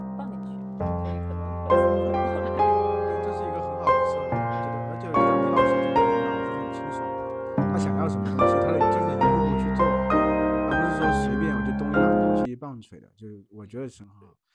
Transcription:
0.00 0.74 C2 soft
0.00 0.74 G3 soft
0.00 0.75 A#3 soft
0.00 0.75 C4 soft
0.00 0.76 D#4 soft
0.00 0.31 G4 soft
0.00 0.76 G5 soft
0.00 0.78 A#5 soft
0.00 0.79 C6 soft
0.00 0.81 D#6 soft
0.80 1.70 F2 soft
1.70 4.26 G3 soft
1.70 4.26 C4 soft
1.70 4.26 F4 soft
1.70 2.13 C5 medium
1.70 2.16 C6 medium
2.14 2.57 G4 soft
2.14 2.59 G5 medium
2.59 3.84 G#4 medium
2.59 3.88 G#5 medium
3.87 5.11 C5 medium
3.87 5.14 C6 medium
4.32 5.13 A#2 medium
5.14 7.53 G3 soft
5.14 7.53 A#3 soft
5.14 7.53 C#4 soft
5.14 7.53 F4 soft
5.14 5.54 C#5 medium
5.14 5.56 C#6 medium
5.57 5.94 C5 medium
5.57 5.96 C6 medium
5.96 7.12 A#4 medium
5.96 7.15 A#5 medium
7.58 8.39 G2 medium
8.39 9.19 G3 soft
8.39 9.19 A#3 soft
8.39 9.19 C4 soft
8.39 9.19 F4 soft
8.39 8.79 D5 medium
8.39 8.81 D6 medium
8.81 9.20 A4 medium
8.81 9.22 A5 medium
9.21 10.08 C2 soft
9.21 9.76 A#4 medium
9.21 9.80 A#5 medium
9.79 10.08 C5 medium
9.79 10.10 C6 medium
10.10 10.99 G3 soft
10.10 10.99 A#3 soft
10.10 10.99 C4 soft
10.10 11.00 D#4 soft
10.10 10.68 D#5 medium
10.10 10.71 D#6 medium
10.71 11.01 G5 medium
10.71 11.00 G6 medium
11.02 11.93 C#2 soft
11.02 11.92 G5 medium
11.02 11.95 G6 medium
11.94 12.45 F3 soft
11.94 12.45 G#3 soft
11.94 12.45 C4 soft
11.94 12.45 D#4 soft
11.94 12.45 F5 soft
11.94 12.45 F6 medium

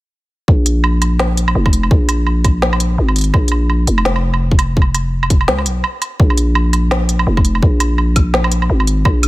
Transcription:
0.48 1.54 A#1 loud
0.48 kick loud
0.66 closed hi-hat medium
0.84 low woodblock medium
1.02 closed hi-hat medium
1.02 low woodblock medium
1.19 snare loud
1.19 low woodblock medium
1.37 closed hi-hat medium
1.48 low woodblock medium
1.55 1.90 F1 loud
1.66 kick loud
1.66 low woodblock medium
1.73 closed hi-hat medium
1.83 low woodblock soft
1.91 2.97 A#1 loud
1.91 kick loud
2.09 closed hi-hat medium
2.09 low woodblock medium
2.27 low woodblock medium
2.44 kick loud
2.44 closed hi-hat medium
2.44 low woodblock soft
2.62 snare loud
2.73 low woodblock medium
2.80 closed hi-hat medium
2.98 3.33 G#1 medium
3.09 low woodblock soft
3.16 closed hi-hat medium
3.18 closed hi-hat medium
3.21 closed hi-hat soft
3.24 closed hi-hat soft
3.34 3.87 A#1 loud
3.34 kick loud
3.34 low woodblock medium
3.48 closed hi-hat medium
3.48 low woodblock medium
3.70 low woodblock soft
3.87 5.50 F1 medium
3.87 closed hi-hat medium
3.98 low woodblock medium
4.05 snare loud
4.16 low woodblock soft
4.34 low woodblock medium
4.51 kick loud
4.59 closed hi-hat medium
4.59 low woodblock medium
4.77 kick loud
4.82 low woodblock soft
4.95 closed hi-hat medium
4.95 low woodblock soft
5.23 low woodblock medium
5.30 kick loud
5.30 closed hi-hat medium
5.41 low woodblock soft
5.48 5.67 C#2 loud
5.48 snare loud
5.59 low woodblock soft
5.66 5.83 B1 loud
5.66 closed hi-hat medium
5.84 low woodblock medium
6.02 closed hi-hat medium
6.02 low woodblock soft
6.20 7.26 A#1 loud
6.20 kick loud
6.30 low woodblock soft
6.38 closed hi-hat medium
6.55 low woodblock medium
6.73 closed hi-hat medium
6.73 low woodblock soft
6.91 snare loud
6.91 low woodblock soft
7.09 closed hi-hat medium
7.19 low woodblock medium
7.27 7.62 F1 loud
7.37 kick loud
7.37 low woodblock soft
7.45 closed hi-hat medium
7.55 low woodblock soft
7.62 8.69 A#1 loud
7.62 kick loud
7.80 closed hi-hat medium
7.80 low woodblock medium
7.98 low woodblock soft
8.16 kick medium
8.16 closed hi-hat medium
8.16 low woodblock soft
8.34 snare loud
8.44 low woodblock medium
8.52 closed hi-hat medium
8.62 low woodblock soft
8.70 9.04 G#1 medium
8.80 low woodblock medium
8.87 closed hi-hat medium
9.05 9.28 A#1 loud
9.05 kick loud
9.05 low woodblock medium
9.23 closed hi-hat medium
9.23 low woodblock medium

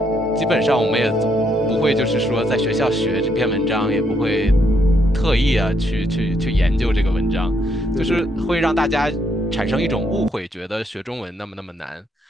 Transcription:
0.00 4.46 A1 medium
0.00 4.45 A2 medium
0.00 10.28 A3 medium
0.00 10.28 D4 medium
0.00 8.04 A4 medium
0.00 4.48 B4 medium
0.00 0.11 C5 medium
4.46 10.28 A1 medium
4.46 10.28 A2 medium
4.46 10.28 C3 medium
4.46 concert bass drum medium
6.07 10.28 G4 medium
6.54 concert bass drum soft
8.99 10.28 C5 medium

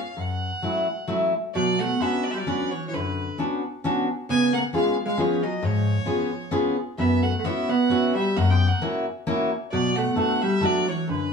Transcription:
0.00 0.21 F5 medium
0.17 0.51 F#2 soft
0.17 1.10 F#5 medium
0.62 0.86 F#3 soft
0.62 0.86 A3 soft
0.62 0.86 C#4 soft
0.62 0.87 E4 soft
1.07 1.32 F#3 medium
1.07 1.32 A3 medium
1.07 1.32 C#4 soft
1.07 1.33 E4 medium
1.55 1.90 B2 medium
1.55 1.80 F#3 medium
1.55 1.81 D5 medium
1.80 2.00 A3 medium
1.80 2.04 F#5 medium
2.00 2.26 B3 medium
2.00 2.25 B3 medium
2.00 2.25 C#4 soft
2.00 2.25 D4 soft
2.00 2.26 F#4 medium
2.00 2.25 E5 medium
2.24 2.33 F#3 medium
2.24 2.33 D5 medium
2.31 2.40 G3 medium
2.31 2.40 E5 medium
2.38 2.72 F#3 medium
2.38 2.73 D5 medium
2.46 2.71 B3 soft
2.46 2.71 C#4 medium
2.46 2.71 D4 soft
2.46 2.71 F#4 medium
2.71 2.87 E3 medium
2.71 2.87 C#5 medium
2.88 2.93 E3 medium
2.88 2.95 C#5 medium
2.93 3.28 F#2 medium
2.93 3.39 D3 medium
2.93 3.39 B4 medium
3.38 3.62 B3 soft
3.38 3.62 C#4 soft
3.38 3.62 D4 medium
3.38 3.62 F#4 soft
3.84 4.07 B3 medium
3.84 4.07 C#4 medium
3.84 4.07 D4 medium
3.84 4.08 F#4 medium
4.29 4.62 C#3 medium
4.29 4.51 B3 medium
4.29 4.51 G#5 loud
4.53 4.59 A#3 medium
4.53 4.63 F#5 medium
4.73 4.96 G#3 medium
4.73 4.96 B3 medium
4.73 4.96 C#4 medium
4.73 4.96 F4 medium
4.73 4.97 G#4 medium
4.73 4.95 F5 medium
5.06 5.20 G#3 medium
5.06 5.22 F5 medium
5.17 5.43 F3 medium
5.17 5.40 B3 medium
5.17 5.40 C#4 medium
5.17 5.41 F4 soft
5.17 5.41 G#4 medium
5.17 5.44 C#5 medium
5.43 5.64 F#3 medium
5.43 5.66 D#5 medium
5.63 5.96 G#2 medium
5.63 6.54 F3 medium
5.63 6.54 C#5 medium
6.06 6.29 B3 soft
6.06 6.29 C#4 soft
6.06 6.30 F4 medium
6.06 6.30 G#4 medium
6.51 6.75 B3 medium
6.51 6.76 C#4 medium
6.51 6.76 F4 medium
6.51 6.76 G#4 medium
6.98 7.33 F#2 medium
6.98 7.23 B3 medium
6.98 7.24 E5 loud
7.23 7.38 A3 medium
7.23 7.39 F#5 medium
7.39 7.45 A3 soft
7.39 7.48 F#5 medium
7.44 7.68 B3 medium
7.44 7.68 C#4 soft
7.44 7.68 E4 soft
7.44 7.69 F#4 medium
7.44 7.71 E5 medium
7.69 8.15 B3 medium
7.69 8.15 F#5 medium
7.89 8.13 B3 medium
7.89 8.14 C#4 medium
7.89 8.14 E4 soft
7.89 8.14 F#4 medium
8.15 8.36 G3 medium
8.15 8.39 E5 medium
8.36 8.71 F#2 medium
8.36 8.51 A#3 medium
8.36 8.52 F#5 medium
8.51 8.66 B3 medium
8.51 8.69 G5 medium
8.66 8.82 A#3 medium
8.66 8.82 F#5 medium
8.82 9.05 A#3 medium
8.82 9.05 C#4 soft
8.82 9.05 E4 medium
8.82 9.05 F#4 medium
9.27 9.50 A#3 medium
9.27 9.50 C#4 medium
9.27 9.50 E4 medium
9.27 9.50 F#4 medium
9.72 10.06 B2 medium
9.72 9.93 F#3 medium
9.72 9.98 D5 medium
9.96 10.17 A3 medium
9.96 10.17 F#5 medium
10.15 10.39 A3 soft
10.15 10.39 A3 medium
10.15 10.39 B3 medium
10.15 10.40 D4 medium
10.15 10.40 F#4 medium
10.20 10.43 F#5 medium
10.42 10.65 G3 medium
10.42 10.67 E5 loud
10.61 10.84 A3 medium
10.61 10.85 B3 soft
10.61 10.85 D4 soft
10.61 10.85 F#4 medium
10.65 10.89 F#3 medium
10.65 10.90 D5 loud
10.89 11.09 E3 medium
10.89 11.09 C#5 medium
11.07 11.32 F#2 medium
11.07 11.32 D3 medium
11.07 11.32 B4 medium

